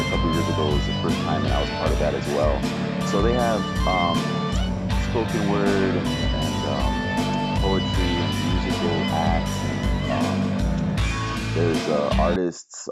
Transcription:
Already playing: fingered electric bass C2, overdriven electric guitar G2 D3 G3 B3 D4, lead electric guitar C5
0.14 kick, high conga
0.33 fingered electric bass G1, closed hi-hat
0.53 high conga
0.68 fingered electric bass D2, lead electric guitar B4, kick, closed hi-hat
1.07 fingered electric bass C#2, lead electric guitar D5, snare, closed hi-hat
1.29 low conga
1.44 overdriven electric guitar D3 F#3, lead electric guitar F#5, kick
1.48 fingered electric bass D2, overdriven electric guitar A3 D4, closed hi-hat, low conga
1.86 fingered electric bass D2, kick, closed hi-hat
2.25 snare, closed hi-hat
2.43 kick
2.62 fingered electric bass D2, snare, closed hi-hat
2.82 high conga
3.00 fingered electric bass D2, lead electric guitar D5, closed hi-hat, low conga
3.19 kick, high conga
3.39 fingered electric bass D2, closed hi-hat
3.58 high conga
3.76 fingered electric bass D2, kick, closed hi-hat
3.80 lead electric guitar C5
4.14 fingered electric bass D3, snare, closed hi-hat
4.18 lead electric guitar D5
4.34 low conga
4.52 fingered electric bass F#1, lead electric guitar F#5, kick, closed hi-hat, low conga
4.89 fingered electric bass G1, overdriven electric guitar G2 D3 G3 B3 D4, kick, closed hi-hat
5.29 fingered electric bass E2, closed hi-hat
5.66 fingered electric bass G1, snare, closed hi-hat
5.85 high conga
6.04 fingered electric bass C2, lead electric guitar B4, closed hi-hat, low conga
6.23 kick, high conga
6.41 fingered electric bass G1, closed hi-hat
6.61 high conga
6.80 fingered electric bass D2, lead electric guitar A4, kick, closed hi-hat
7.16 fingered electric bass G1, snare, closed hi-hat
7.37 snare, low conga
7.56 fingered electric bass C2, lead electric guitar B4, kick, closed hi-hat, low conga
7.94 fingered electric bass G1, overdriven electric guitar G2 D3 G3 B3 D4, lead electric guitar B4, kick, closed hi-hat
8.32 closed hi-hat
8.51 kick, snare
8.68 fingered electric bass G1, snare, closed hi-hat
8.90 high conga
9.07 fingered electric bass G1, closed hi-hat, low conga
9.26 kick, snare, high conga
9.44 fingered electric bass G1, closed hi-hat
9.65 high conga
9.83 fingered electric bass G1, kick, closed hi-hat, high conga
10.03 snare
10.21 fingered electric bass G2, snare, closed hi-hat
10.41 snare, high conga, low conga
10.59 fingered electric bass E2, kick, closed hi-hat, low conga
10.97 fingered electric bass A1, overdriven electric guitar A2, kick, crash, low conga
11.36 fingered electric bass A1, overdriven electric guitar A2, ride, high conga, low conga
11.74 snare, ride
11.93 high conga
12.12 fingered electric bass G1, overdriven electric guitar G2, kick, ride, low conga

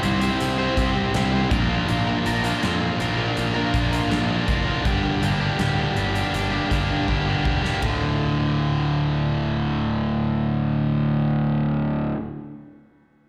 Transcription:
Already playing: distorted electric guitar C3 G3
0.01 picked electric bass C2, distorted electric guitar C4 E4 G4 C5, closed hi-hat
0.20 distorted electric guitar C4 E4 G4 C5, muted steel-string acoustic guitar stroke, closed hi-hat
0.40 picked electric bass C2, muted steel-string acoustic guitar stroke, closed hi-hat
0.58 distorted electric guitar C4 E4 G4 C5
0.76 picked electric bass C2, distorted electric guitar C4 E4 G4 C5, kick, closed hi-hat
0.94 steel-string acoustic guitar C4 E4 G4 C5
1.13 picked electric bass C2, distorted electric guitar C3 G3 C4 E4 G4 C5, snare, closed hi-hat
1.31 distorted electric guitar C4 E4 G4 C5
1.50 picked electric bass A#1, distorted electric guitar A#2 F3 A#3 D4 F4 A#4, kick, closed hi-hat
1.68 distorted electric guitar A#3 D4 F4 A#4
1.86 picked electric bass A#1, distorted electric guitar A#2 F3 A#3 D4 F4 A#4, closed hi-hat
2.06 steel-string acoustic guitar A#3 D4 F4 A#4
2.24 picked electric bass A#1, distorted electric guitar A#3 D4 F4 A#4, closed hi-hat
2.42 distorted electric guitar A#3 D4 F4 A#4, closed hi-hat
2.61 picked electric bass F2, distorted electric guitar A#2 F3 A#3 D4 F4 A#4, muted steel-string acoustic guitar stroke, snare, closed hi-hat
2.80 muted steel-string acoustic guitar stroke
2.98 picked electric bass A#1, distorted electric guitar A#3 D4 F4 A#4, closed hi-hat
3.17 distorted electric guitar A#3 D4 F4 A#4, muted steel-string acoustic guitar stroke
3.36 picked electric bass A#1, muted steel-string acoustic guitar stroke, closed hi-hat
3.54 distorted electric guitar A#3 D4 F4 A#4
3.72 picked electric bass A#1, distorted electric guitar A#3 D4 F4 A#4, kick, closed hi-hat
3.92 steel-string acoustic guitar A#3 D4 F4 A#4, closed hi-hat
4.09 picked electric bass A#1, distorted electric guitar A#2 F3 A#3 D4 F4 A#4, snare, closed hi-hat
4.28 distorted electric guitar A#3 D4 F4 A#4
4.46 picked electric bass F#1, distorted electric guitar A#3 D4 F4 A#4, kick, closed hi-hat
4.65 distorted electric guitar A#3 D4 F4 A#4
4.84 picked electric bass G1, distorted electric guitar G2 D3 G3 A#3 D4 G4, kick, closed hi-hat
5.03 steel-string acoustic guitar G3 A#3 D4 G4
5.21 picked electric bass G1, distorted electric guitar G3 A#3 D4 G4, closed hi-hat
5.40 distorted electric guitar G3 A#3 D4 G4
5.58 picked electric bass D1, distorted electric guitar G2 D3 G3 A#3 D4 G4, muted steel-string acoustic guitar stroke, snare, closed hi-hat
5.77 muted steel-string acoustic guitar stroke
5.95 picked electric bass G1, distorted electric guitar G3 A#3 D4 G4, closed hi-hat
6.14 distorted electric guitar G3 A#3 D4 G4, muted steel-string acoustic guitar stroke, closed hi-hat
6.32 picked electric bass G1, muted steel-string acoustic guitar stroke, closed hi-hat
6.51 distorted electric guitar G3 A#3 D4 G4
6.70 picked electric bass G1, distorted electric guitar G3 A#3 D4 G4, kick, closed hi-hat
6.88 steel-string acoustic guitar G3 A#3 D4 G4
7.07 picked electric bass G1, distorted electric guitar G2 D3 G3 A#3 D4 G4, kick
7.27 distorted electric guitar G3 A#3 D4 G4
7.44 picked electric bass E1, distorted electric guitar G3 A#3 D4 G4, kick
7.63 distorted electric guitar G3 A#3 D4 G4, snare
7.81 picked electric bass D1, distorted electric guitar D2 A2 D3, steel-string acoustic guitar A3, kick, ride
7.85 steel-string acoustic guitar F4

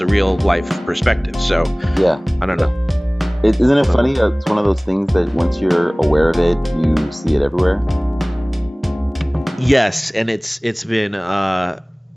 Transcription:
0.08 sub bass C2, tine electric piano G3 A#3 C4 F4, kick, closed hi-hat
0.27 snare
0.39 sub bass A#1, tine electric piano G3 A#3 C4 F4, kick, closed hi-hat
0.71 snare, closed hi-hat
1.02 sub bass G1, kick, closed hi-hat
1.33 sub bass F1, tine electric piano F3 G#3 C4 F4, closed hi-hat
1.65 closed hi-hat
1.82 sub bass G#1, tine electric piano F3 G#3 C4 F4, kick
1.97 snare, closed hi-hat
2.27 sub bass F1, kick, closed hi-hat
2.58 sub bass A#1, upright piano C5, kick, closed hi-hat
2.89 upright piano D5, kick, closed hi-hat
3.21 snare, closed hi-hat
3.53 closed hi-hat
3.83 sub bass C#2, upright piano C5, kick, closed hi-hat
4.15 sub bass C#2, upright piano C5, closed hi-hat
4.46 upright piano C#5, snare, closed hi-hat
4.65 kick
4.78 closed hi-hat
5.08 sub bass C2, tine electric piano G3 A#3 C4 F4, kick, closed hi-hat
5.27 snare
5.39 sub bass A#1, tine electric piano G3 A#3 C4 F4, upright piano C5, kick, closed hi-hat
5.71 upright piano A#4, snare, closed hi-hat
6.02 sub bass G1, upright piano A#4, kick, closed hi-hat
6.33 sub bass F1, tine electric piano F3 G#3 C4 F4, upright piano G#4, closed hi-hat
6.64 upright piano C5, closed hi-hat
6.82 sub bass G#1, tine electric piano F3 G#3 C4 F4, kick
6.97 snare, closed hi-hat
7.27 sub bass F1, kick, closed hi-hat
7.58 sub bass A#1, tine electric piano G#3 C4 D4 F4, kick, closed hi-hat
7.87 tine electric piano G#3 C4 D4 F4, kick, closed hi-hat
8.21 snare, closed hi-hat
8.53 closed hi-hat
8.83 sub bass C#2, tine electric piano G#3 C4 C#4 F4, kick, closed hi-hat
9.15 sub bass C#2, closed hi-hat
9.34 tine electric piano G#3 C4 C#4 F4
9.47 snare, closed hi-hat
9.65 kick

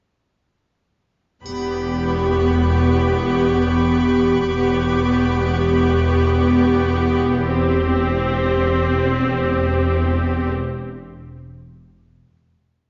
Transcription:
1.45 double bass section E1, cello section E2, viola section B3 G4, violin section B5, triangle
2.08 violin section C#6
2.67 violin section D6
4.48 double bass section E1, cello section E2, viola section B3 G4
7.51 viola section C4

